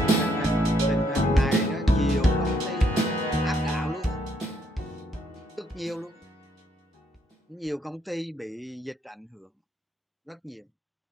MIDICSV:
0, 0, Header, 1, 6, 480
1, 0, Start_track
1, 0, Tempo, 722022
1, 1493, Time_signature, 4, 2, 24, 8
1, 7127, End_track
2, 0, Start_track
2, 0, Title_t, "Celesta"
2, 0, Program_c, 0, 8
2, 304, Note_on_c, 0, 75, 71
2, 536, Note_on_c, 0, 73, 83
2, 1707, Note_off_c, 0, 73, 0
2, 1711, Note_off_c, 0, 75, 0
2, 1974, Note_on_c, 0, 71, 63
2, 2144, Note_on_c, 0, 75, 53
2, 3626, Note_off_c, 0, 71, 0
2, 3652, Note_on_c, 0, 78, 65
2, 3781, Note_off_c, 0, 75, 0
2, 5543, Note_off_c, 0, 78, 0
2, 7127, End_track
3, 0, Start_track
3, 0, Title_t, "Grand piano"
3, 0, Program_c, 1, 0
3, 0, Control_c, 1, 64, 127
3, 0, Note_on_c, 1, 52, 86
3, 0, Note_on_c, 1, 56, 59
3, 0, Note_on_c, 1, 57, 78
3, 0, Note_on_c, 1, 59, 80
3, 0, Note_on_c, 1, 61, 67
3, 0, Note_on_c, 1, 63, 89
3, 0, Note_on_c, 1, 68, 94
3, 0, Note_on_c, 1, 69, 95
3, 290, Note_off_c, 1, 52, 0
3, 292, Note_off_c, 1, 59, 0
3, 293, Note_off_c, 1, 68, 0
3, 313, Note_off_c, 1, 57, 0
3, 769, Note_on_c, 1, 52, 79
3, 771, Note_on_c, 1, 57, 80
3, 774, Note_on_c, 1, 59, 73
3, 777, Note_on_c, 1, 67, 67
3, 820, Note_on_c, 1, 68, 86
3, 826, Note_off_c, 1, 67, 0
3, 1148, Note_off_c, 1, 52, 0
3, 1149, Note_off_c, 1, 57, 0
3, 1151, Note_off_c, 1, 59, 0
3, 1174, Note_off_c, 1, 68, 0
3, 1248, Note_on_c, 1, 52, 83
3, 1252, Note_on_c, 1, 57, 73
3, 1253, Note_on_c, 1, 59, 81
3, 1257, Note_on_c, 1, 64, 80
3, 1439, Note_off_c, 1, 52, 0
3, 1441, Note_off_c, 1, 57, 0
3, 1442, Note_off_c, 1, 59, 0
3, 1444, Note_off_c, 1, 64, 0
3, 1487, Note_on_c, 1, 51, 87
3, 1490, Note_on_c, 1, 57, 84
3, 1494, Note_on_c, 1, 59, 85
3, 1497, Note_on_c, 1, 66, 89
3, 1501, Control_c, 1, 64, 0
3, 1503, Note_off_c, 1, 61, 0
3, 1504, Note_off_c, 1, 69, 0
3, 1505, Note_off_c, 1, 63, 0
3, 1506, Note_off_c, 1, 56, 0
3, 1602, Control_c, 1, 64, 127
3, 2207, Note_off_c, 1, 51, 0
3, 2209, Note_off_c, 1, 57, 0
3, 2210, Note_off_c, 1, 59, 0
3, 2212, Note_off_c, 1, 66, 0
3, 2689, Note_on_c, 1, 51, 87
3, 2693, Note_on_c, 1, 57, 79
3, 2696, Note_on_c, 1, 59, 70
3, 2698, Note_on_c, 1, 69, 89
3, 3068, Note_off_c, 1, 51, 0
3, 3070, Note_off_c, 1, 57, 0
3, 3071, Note_off_c, 1, 59, 0
3, 3073, Note_off_c, 1, 69, 0
3, 3171, Note_on_c, 1, 51, 77
3, 3175, Note_on_c, 1, 57, 64
3, 3177, Note_on_c, 1, 59, 73
3, 3180, Note_on_c, 1, 66, 87
3, 3360, Note_off_c, 1, 51, 0
3, 3362, Note_off_c, 1, 57, 0
3, 3363, Note_off_c, 1, 59, 0
3, 3365, Note_off_c, 1, 66, 0
3, 3413, Note_on_c, 1, 52, 85
3, 3417, Note_on_c, 1, 56, 75
3, 3419, Note_on_c, 1, 63, 78
3, 3421, Control_c, 1, 64, 0
3, 3421, Note_on_c, 1, 66, 85
3, 3554, Control_c, 1, 64, 127
3, 4130, Note_off_c, 1, 52, 0
3, 4132, Note_off_c, 1, 56, 0
3, 4133, Note_off_c, 1, 63, 0
3, 4134, Note_off_c, 1, 66, 0
3, 4609, Note_on_c, 1, 51, 87
3, 4611, Note_on_c, 1, 56, 76
3, 4613, Note_on_c, 1, 80, 71
3, 4615, Note_on_c, 1, 63, 68
3, 4619, Note_on_c, 1, 66, 95
3, 4836, Note_off_c, 1, 80, 0
3, 4854, Note_off_c, 1, 63, 0
3, 4854, Note_on_c, 1, 78, 72
3, 4855, Note_off_c, 1, 66, 0
3, 4988, Note_off_c, 1, 51, 0
3, 4989, Note_off_c, 1, 56, 0
3, 4995, Note_on_c, 1, 71, 61
3, 4999, Note_on_c, 1, 66, 53
3, 5077, Note_off_c, 1, 78, 0
3, 5089, Note_off_c, 1, 71, 0
3, 5091, Note_off_c, 1, 66, 0
3, 5095, Note_on_c, 1, 68, 63
3, 5095, Note_on_c, 1, 76, 65
3, 5100, Note_on_c, 1, 63, 51
3, 5226, Note_off_c, 1, 68, 0
3, 5228, Note_off_c, 1, 63, 0
3, 5234, Note_on_c, 1, 64, 58
3, 5238, Note_on_c, 1, 59, 50
3, 5317, Note_off_c, 1, 76, 0
3, 5342, Control_c, 1, 64, 0
3, 5461, Note_off_c, 1, 64, 0
3, 5463, Note_off_c, 1, 59, 0
3, 7127, End_track
4, 0, Start_track
4, 0, Title_t, "Horn section"
4, 0, Program_c, 2, 61
4, 0, Note_on_c, 2, 49, 74
4, 0, Note_on_c, 2, 59, 72
4, 0, Note_on_c, 2, 64, 83
4, 1227, Note_off_c, 2, 49, 0
4, 1227, Note_off_c, 2, 64, 0
4, 1228, Note_off_c, 2, 59, 0
4, 1490, Note_on_c, 2, 68, 82
4, 1491, Note_on_c, 2, 51, 77
4, 1491, Note_on_c, 2, 59, 81
4, 3144, Note_off_c, 2, 59, 0
4, 3144, Note_off_c, 2, 68, 0
4, 3145, Note_off_c, 2, 51, 0
4, 3411, Note_on_c, 2, 59, 80
4, 3411, Note_on_c, 2, 66, 80
4, 3412, Note_on_c, 2, 51, 74
4, 5065, Note_off_c, 2, 51, 0
4, 5065, Note_off_c, 2, 59, 0
4, 5065, Note_off_c, 2, 66, 0
4, 7127, End_track
5, 0, Start_track
5, 0, Title_t, "Fingered electric bass"
5, 0, Program_c, 3, 33
5, 295, Note_on_c, 3, 33, 86
5, 663, Note_off_c, 3, 33, 0
5, 777, Note_on_c, 3, 30, 89
5, 960, Note_off_c, 3, 30, 0
5, 1249, Note_on_c, 3, 36, 83
5, 1435, Note_off_c, 3, 36, 0
5, 1491, Note_on_c, 3, 35, 119
5, 1676, Note_off_c, 3, 35, 0
5, 2211, Note_on_c, 3, 39, 90
5, 2580, Note_off_c, 3, 39, 0
5, 2688, Note_on_c, 3, 35, 87
5, 2874, Note_off_c, 3, 35, 0
5, 3170, Note_on_c, 3, 41, 73
5, 3414, Note_off_c, 3, 41, 0
5, 3414, Note_on_c, 3, 40, 100
5, 3597, Note_off_c, 3, 40, 0
5, 4134, Note_on_c, 3, 42, 88
5, 4617, Note_off_c, 3, 42, 0
5, 4617, Note_on_c, 3, 39, 77
5, 4799, Note_off_c, 3, 39, 0
5, 5092, Note_on_c, 3, 40, 80
5, 5276, Note_off_c, 3, 40, 0
5, 7127, End_track
6, 0, Start_track
6, 0, Title_t, "Drums"
6, 54, Note_on_c, 9, 42, 73
6, 56, Note_on_c, 9, 54, 97
6, 60, Note_on_c, 9, 38, 119
6, 121, Note_off_c, 9, 42, 0
6, 123, Note_off_c, 9, 54, 0
6, 126, Note_off_c, 9, 38, 0
6, 294, Note_on_c, 9, 42, 57
6, 361, Note_off_c, 9, 42, 0
6, 434, Note_on_c, 9, 42, 59
6, 501, Note_off_c, 9, 42, 0
6, 528, Note_on_c, 9, 42, 84
6, 594, Note_off_c, 9, 42, 0
6, 765, Note_on_c, 9, 42, 69
6, 832, Note_off_c, 9, 42, 0
6, 909, Note_on_c, 9, 36, 87
6, 914, Note_on_c, 9, 42, 52
6, 975, Note_off_c, 9, 36, 0
6, 981, Note_off_c, 9, 42, 0
6, 1006, Note_on_c, 9, 42, 84
6, 1010, Note_on_c, 9, 54, 83
6, 1015, Note_on_c, 9, 38, 113
6, 1073, Note_off_c, 9, 42, 0
6, 1076, Note_off_c, 9, 54, 0
6, 1081, Note_off_c, 9, 38, 0
6, 1248, Note_on_c, 9, 36, 99
6, 1248, Note_on_c, 9, 42, 74
6, 1314, Note_off_c, 9, 36, 0
6, 1314, Note_off_c, 9, 42, 0
6, 1389, Note_on_c, 9, 42, 49
6, 1392, Note_on_c, 9, 38, 35
6, 1456, Note_off_c, 9, 42, 0
6, 1459, Note_off_c, 9, 38, 0
6, 1489, Note_on_c, 9, 42, 77
6, 1491, Note_on_c, 9, 36, 101
6, 1555, Note_off_c, 9, 42, 0
6, 1557, Note_off_c, 9, 36, 0
6, 1628, Note_on_c, 9, 42, 34
6, 1634, Note_on_c, 9, 38, 35
6, 1695, Note_off_c, 9, 42, 0
6, 1700, Note_off_c, 9, 38, 0
6, 1731, Note_on_c, 9, 42, 80
6, 1797, Note_off_c, 9, 42, 0
6, 1864, Note_on_c, 9, 42, 45
6, 1871, Note_on_c, 9, 36, 96
6, 1931, Note_off_c, 9, 42, 0
6, 1937, Note_off_c, 9, 36, 0
6, 1970, Note_on_c, 9, 42, 86
6, 1974, Note_on_c, 9, 54, 90
6, 1976, Note_on_c, 9, 38, 110
6, 2037, Note_off_c, 9, 42, 0
6, 2040, Note_off_c, 9, 54, 0
6, 2042, Note_off_c, 9, 38, 0
6, 2111, Note_on_c, 9, 42, 34
6, 2178, Note_off_c, 9, 42, 0
6, 2208, Note_on_c, 9, 42, 61
6, 2275, Note_off_c, 9, 42, 0
6, 2351, Note_on_c, 9, 42, 57
6, 2418, Note_off_c, 9, 42, 0
6, 2445, Note_on_c, 9, 42, 79
6, 2512, Note_off_c, 9, 42, 0
6, 2683, Note_on_c, 9, 42, 60
6, 2688, Note_on_c, 9, 36, 94
6, 2750, Note_off_c, 9, 42, 0
6, 2754, Note_off_c, 9, 36, 0
6, 2835, Note_on_c, 9, 42, 55
6, 2901, Note_off_c, 9, 42, 0
6, 2925, Note_on_c, 9, 42, 76
6, 2931, Note_on_c, 9, 54, 83
6, 2934, Note_on_c, 9, 38, 100
6, 2992, Note_off_c, 9, 42, 0
6, 2998, Note_off_c, 9, 54, 0
6, 3000, Note_off_c, 9, 38, 0
6, 3071, Note_on_c, 9, 42, 31
6, 3138, Note_off_c, 9, 42, 0
6, 3169, Note_on_c, 9, 36, 102
6, 3170, Note_on_c, 9, 46, 53
6, 3235, Note_off_c, 9, 36, 0
6, 3236, Note_off_c, 9, 46, 0
6, 3312, Note_on_c, 9, 42, 45
6, 3378, Note_off_c, 9, 42, 0
6, 3412, Note_on_c, 9, 36, 90
6, 3412, Note_on_c, 9, 42, 76
6, 3478, Note_off_c, 9, 42, 0
6, 3479, Note_off_c, 9, 36, 0
6, 3550, Note_on_c, 9, 42, 30
6, 3556, Note_on_c, 9, 38, 30
6, 3617, Note_off_c, 9, 42, 0
6, 3622, Note_off_c, 9, 38, 0
6, 3654, Note_on_c, 9, 42, 67
6, 3720, Note_off_c, 9, 42, 0
6, 3787, Note_on_c, 9, 42, 49
6, 3793, Note_on_c, 9, 36, 89
6, 3854, Note_off_c, 9, 42, 0
6, 3859, Note_off_c, 9, 36, 0
6, 3894, Note_on_c, 9, 42, 87
6, 3896, Note_on_c, 9, 54, 92
6, 3900, Note_on_c, 9, 38, 109
6, 3960, Note_off_c, 9, 42, 0
6, 3962, Note_off_c, 9, 54, 0
6, 3966, Note_off_c, 9, 38, 0
6, 4134, Note_on_c, 9, 42, 67
6, 4201, Note_off_c, 9, 42, 0
6, 4274, Note_on_c, 9, 42, 50
6, 4340, Note_off_c, 9, 42, 0
6, 4369, Note_on_c, 9, 42, 76
6, 4436, Note_off_c, 9, 42, 0
6, 4511, Note_on_c, 9, 42, 33
6, 4577, Note_off_c, 9, 42, 0
6, 4608, Note_on_c, 9, 42, 65
6, 4674, Note_off_c, 9, 42, 0
6, 4750, Note_on_c, 9, 36, 91
6, 4757, Note_on_c, 9, 42, 57
6, 4816, Note_off_c, 9, 36, 0
6, 4823, Note_off_c, 9, 42, 0
6, 4849, Note_on_c, 9, 42, 76
6, 4854, Note_on_c, 9, 54, 85
6, 4858, Note_on_c, 9, 38, 108
6, 4916, Note_off_c, 9, 42, 0
6, 4920, Note_off_c, 9, 54, 0
6, 4924, Note_off_c, 9, 38, 0
6, 5090, Note_on_c, 9, 36, 92
6, 5092, Note_on_c, 9, 42, 63
6, 5157, Note_off_c, 9, 36, 0
6, 5158, Note_off_c, 9, 42, 0
6, 5232, Note_on_c, 9, 42, 47
6, 5235, Note_on_c, 9, 38, 30
6, 5299, Note_off_c, 9, 42, 0
6, 5302, Note_off_c, 9, 38, 0
6, 7127, End_track
0, 0, End_of_file